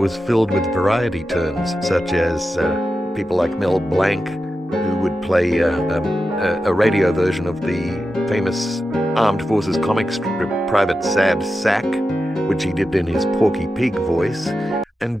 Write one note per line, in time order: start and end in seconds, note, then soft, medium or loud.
0.00 0.48 F3 medium
0.00 0.45 C#4 medium
0.00 0.46 C#4 medium
0.00 0.47 G#4 medium
0.00 0.46 A#4 soft
0.00 0.47 C5 medium
0.00 0.47 C5 soft
0.00 0.48 G#5 medium
0.49 1.53 A#3 medium
0.49 2.56 C#4 medium
0.49 1.25 C#4 medium
0.49 1.25 G#4 medium
0.49 2.57 A#4 soft
0.49 1.26 C5 medium
0.49 2.58 C5 soft
0.55 2.07 G#5 medium
1.30 1.78 C#4 medium
1.30 1.78 G#4 soft
1.30 1.78 C5 medium
1.30 1.54 D#5 medium
1.56 2.59 F3 medium
1.56 2.05 F5 medium
1.82 2.57 C#4 medium
1.82 2.57 G#4 medium
1.82 2.57 C5 medium
2.08 2.57 G#5 medium
2.58 3.64 G#3 medium
2.58 3.14 C4 medium
2.58 4.66 F#4 soft
2.58 3.14 F#4 medium
2.58 4.67 A4 soft
2.58 3.14 A4 medium
2.58 4.68 C5 soft
2.64 4.69 G#5 medium
3.41 3.89 C4 medium
3.41 3.89 F#4 medium
3.41 3.89 A4 medium
3.67 4.69 D#3 medium
3.92 4.67 C4 medium
3.92 4.68 F#4 medium
3.92 4.68 A4 medium
4.69 5.74 G#3 medium
4.69 5.24 C4 soft
4.69 5.74 F#4 soft
4.69 5.24 F#4 medium
4.69 5.74 A4 soft
4.69 5.24 A4 medium
4.73 5.76 C5 soft
4.73 5.77 G#5 medium
5.51 5.99 C4 medium
5.51 5.99 F#4 medium
5.51 6.00 A4 medium
5.76 6.27 D#3 medium
5.76 6.27 F#4 soft
5.76 6.29 A4 soft
5.76 6.30 C5 soft
5.76 6.30 G#5 soft
6.04 6.78 G#3 medium
6.04 6.79 D4 medium
6.04 6.79 F#4 medium
6.29 6.82 F#4 medium
6.29 6.81 A#4 medium
6.29 6.83 D5 soft
6.29 6.83 G#5 medium
6.80 7.85 D#3 medium
6.80 7.57 A#3 medium
6.80 7.58 C#4 medium
6.80 8.88 D#4 medium
6.80 7.58 G4 medium
6.80 8.89 A#4 soft
6.80 8.90 C#5 soft
6.86 8.91 G5 medium
7.61 8.10 A#3 medium
7.61 8.10 C#4 medium
7.61 8.10 G4 medium
7.87 8.90 A#2 medium
8.14 8.89 A#3 medium
8.14 8.89 C#4 medium
8.14 8.89 G4 medium
8.90 9.96 D#3 medium
8.90 9.68 A#3 medium
8.90 9.68 C#4 medium
8.90 10.46 D#4 medium
8.90 10.47 A#4 soft
8.94 9.68 G4 medium
8.94 10.48 C#5 soft
8.94 10.49 G5 medium
9.72 10.21 A#3 medium
9.72 10.21 C#4 medium
9.72 10.21 G4 medium
9.99 10.49 A#2 medium
10.24 10.99 G3 medium
10.24 11.00 C#4 medium
10.24 11.00 F4 medium
10.24 10.49 A#5 medium
10.49 11.03 F4 medium
10.49 11.03 C#5 medium
10.49 11.03 D#5 medium
10.49 11.04 G5 medium
10.77 11.01 F5 medium
11.00 12.06 G#3 medium
11.00 13.08 F#4 soft
11.00 13.09 A#4 soft
11.04 11.78 C4 medium
11.04 11.78 F#4 soft
11.04 11.79 A#4 medium
11.04 13.10 C5 soft
11.04 13.11 G#5 medium
11.83 12.31 C4 medium
11.83 12.31 F#4 medium
11.83 12.31 A#4 medium
12.09 13.12 D#3 medium
12.35 13.10 C4 medium
12.35 13.10 F#4 medium
12.35 13.10 A#4 medium
13.11 14.17 G#3 medium
13.11 13.89 C4 soft
13.11 14.67 F#4 medium
13.11 13.89 F#4 medium
13.11 14.68 A#4 soft
13.11 14.69 C5 soft
13.15 13.89 A#4 medium
13.15 14.70 G#5 medium
13.93 14.41 C4 medium
13.93 14.41 F#4 medium
13.93 14.42 A#4 medium
14.18 14.69 D#3 medium
14.45 14.84 G#3 medium
14.45 14.84 C#4 medium
14.45 14.84 F4 medium
14.70 14.84 F4 soft
14.70 14.84 A#4 soft
14.70 14.84 C#5 soft
14.70 14.84 F5 medium
14.70 14.84 G#5 medium